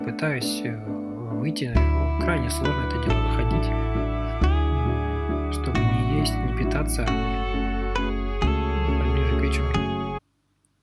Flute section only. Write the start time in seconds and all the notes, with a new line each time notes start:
Already playing: D4 A4 B4 F#5
1.74 F#4 E5 F#5 D6
7.09 C#5 C#6